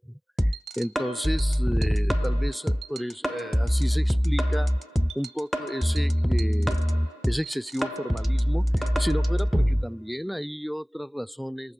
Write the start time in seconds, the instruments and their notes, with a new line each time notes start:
0.39 analog synth bass G#1, kick, closed hi-hat
0.53 claves
0.67 closed hi-hat, claves
0.71 closed hi-hat
0.74 closed hi-hat
0.78 closed hi-hat
0.82 closed hi-hat, claves
0.96 snare, closed hi-hat
1.24 analog synth bass G#1, closed hi-hat
1.39 analog synth bass G#1, closed hi-hat, claves
1.53 closed hi-hat
1.67 kick
1.72 kick
1.77 kick
1.82 kick, closed hi-hat, claves
1.86 kick
1.91 kick
1.96 closed hi-hat
2.10 kick, snare, closed hi-hat
2.24 closed hi-hat
2.53 closed hi-hat
2.67 kick, closed hi-hat
2.82 claves
2.96 closed hi-hat, claves
3.10 closed hi-hat
3.24 snare, closed hi-hat
3.39 closed hi-hat
3.53 analog synth bass C2, kick, closed hi-hat
3.67 analog synth bass C2, closed hi-hat
3.82 closed hi-hat
4.10 kick, closed hi-hat
4.24 closed hi-hat
4.39 snare, closed hi-hat
4.53 closed hi-hat
4.67 closed hi-hat
4.82 closed hi-hat
4.96 analog synth bass D#2, kick, closed hi-hat
5.10 claves
5.24 closed hi-hat, claves
5.39 closed hi-hat
5.53 snare, closed hi-hat
5.67 closed hi-hat
5.81 analog synth bass D#2, closed hi-hat
5.96 analog synth bass D#2, closed hi-hat, claves
6.10 closed hi-hat
6.24 kick
6.31 kick
6.39 closed hi-hat, claves
6.53 closed hi-hat
6.62 closed hi-hat
6.67 kick, snare, closed hi-hat
6.71 closed hi-hat
6.74 closed hi-hat
6.78 closed hi-hat
6.82 closed hi-hat
6.89 closed hi-hat
7.24 kick, closed hi-hat
7.39 claves
7.41 claves
7.43 claves
7.46 claves
7.48 claves
7.51 closed hi-hat, claves
7.67 closed hi-hat, claves
7.70 closed hi-hat
7.72 closed hi-hat
7.74 closed hi-hat
7.77 closed hi-hat
7.79 snare, closed hi-hat
7.82 closed hi-hat
7.96 closed hi-hat
8.10 analog synth bass A#1, kick
8.17 closed hi-hat
8.24 analog synth bass A#1, closed hi-hat
8.39 closed hi-hat
8.67 closed hi-hat
8.74 kick, closed hi-hat
8.81 snare, closed hi-hat
8.86 closed hi-hat
8.96 analog synth bass A#1, snare, closed hi-hat
9.10 analog synth bass A#1, closed hi-hat
9.24 closed hi-hat
9.39 closed hi-hat
9.53 analog synth bass G#1, kick, floor tom